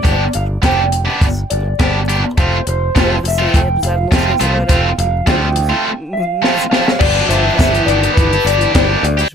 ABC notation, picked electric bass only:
X:1
M:4/4
L:1/8
Q:1/4=103
K:Gmix
V:1 name="Picked electric bass" clef=bass
G,,, G,,, F,,,2 G,,, G,,, G,,,2 | F,,, F,,, F,,, F,,, F,,, F,,, F,,, C,, | F,,, F,,, D,,2 z4 | G,,, G,,, G,,, G,,, G,,, G,,, G,,, D,, |]